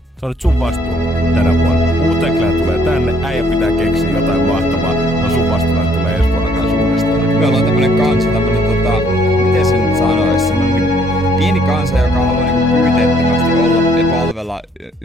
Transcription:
0.45 E1 E2 B3 G#4 E5, taiko
1.90 E4
2.61 F#4
3.32 E1 E2 E4 G#4 E5
4.05 C#4
4.77 B3
6.19 A1 A2 C#4 A4 C#5, taiko
7.63 F#4
8.36 G#4
9.06 F#1 F#2 F#4 A#4 G#5
9.78 D#4
10.52 C#4
11.94 E1 E2 B3 B4 E5 G#5, taiko
13.39 E4
14.11 G#4

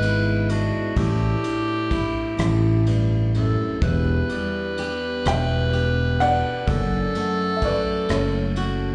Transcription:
Already playing: G#1 G#2 B3 D4 E4 G#4 B4
0.02 E4, ride
0.49 D4 F#4, ride
0.96 A1 A2 E4 G4, kick, ride
1.43 D4, ride
1.91 E4, kick, ride
2.37 A1 A2 A3, cross-stick, ride
2.86 G2, ride
3.34 F#2 A4, ride
3.82 E1 E2 B3 G4 B4, kick, ride
4.29 G3 D4, ride
4.77 G4, ride
5.25 E1 B2 B3 G5, cross-stick, ride
5.30 E5
5.73 G4, ride
6.20 D4 D5 F#5, ride
6.67 F#1 F#2 F#3 A4, kick, ride
7.15 A3, ride
7.57 E5
7.62 F#4 D5, kick, ride
7.66 B4
8.09 F#1 F#2 A3 A4 C#5, cross-stick, ride
8.56 F#4, ride

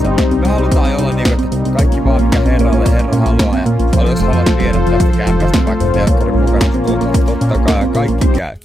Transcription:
Already playing: C3 G3 C4 D#4 G4 C5
0.05 G1 C4, closed hi-hat
0.18 C5, kick, snare, closed hi-hat
0.31 C2 C4, closed hi-hat
0.45 C2 C3 C4 D#4 G4 C5, closed hi-hat
0.58 C2 C4, closed hi-hat
0.71 C4, kick, closed hi-hat
0.85 C4, closed hi-hat
0.98 C2 D#4, closed hi-hat
1.12 C2 C4, closed hi-hat
1.25 C5, kick, snare, closed hi-hat
1.38 C4, closed hi-hat
1.52 C2 C4, closed hi-hat
1.65 C2 C4, closed hi-hat
1.78 A#2 A#3 C#4 F4 A#4 C#5, kick, closed hi-hat
1.92 A#3, closed hi-hat
2.05 A#1 C#4
2.19 A#1 A#3, closed hi-hat
2.32 A#4, kick, snare, closed hi-hat
2.45 A#1 C4, closed hi-hat
2.59 A#1 A#2 A#3 C#4 F4 A#4 C#5, closed hi-hat
2.72 A#1 A#3, closed hi-hat
2.85 A#3, kick, closed hi-hat
2.99 A#3, closed hi-hat
3.12 A#2 C#4, closed hi-hat
3.26 A#1 A#3, closed hi-hat
3.39 A#4, kick, snare, closed hi-hat
3.53 C4, closed hi-hat
3.66 A#2 A#3, closed hi-hat
3.79 A#1 A#3, closed hi-hat
3.93 F3 C4 F4 A4 C5, kick, closed hi-hat
4.06 F3, closed hi-hat
4.19 F1 A3, closed hi-hat
4.33 F2 F3, closed hi-hat
4.46 F4, kick, snare, closed hi-hat
4.59 F1 G3, snare, closed hi-hat
4.73 F1 F3 C4 F4 A4 C5, closed hi-hat
4.87 F1 F3, closed hi-hat
5.00 F3, kick, closed hi-hat
5.13 F3, closed hi-hat
5.27 F1 F3, closed hi-hat
5.40 F1 D#3, closed hi-hat
5.53 C4, kick, snare, closed hi-hat
5.67 A3, closed hi-hat
5.80 F1 F2 C4 F4 A4 C5, closed hi-hat
5.94 F1 F3, closed hi-hat
6.07 A#2 A#3 C#4 F4 A#4 C#5, kick, closed hi-hat
6.20 A#3, closed hi-hat
6.34 A#1 C#4
6.47 A#1 A#3, closed hi-hat
6.60 A#4, kick, snare, closed hi-hat
6.74 A#1 C4, closed hi-hat
6.87 A#1 A#2 A#3 C#4 F4 A#4 C#5, closed hi-hat
7.01 A#1 A#3, closed hi-hat
7.14 A#3, kick, closed hi-hat
7.28 A#3, closed hi-hat
7.41 A#2 C#4, closed hi-hat
7.55 A#1 A#3, closed hi-hat
7.68 A#4, kick, snare, closed hi-hat
7.81 C4, closed hi-hat
7.95 A#2 A#3, closed hi-hat
8.08 A#1 A#3, closed hi-hat
8.21 C3 G3 C4 D#4 G4 C5, kick, closed hi-hat
8.35 C4, closed hi-hat

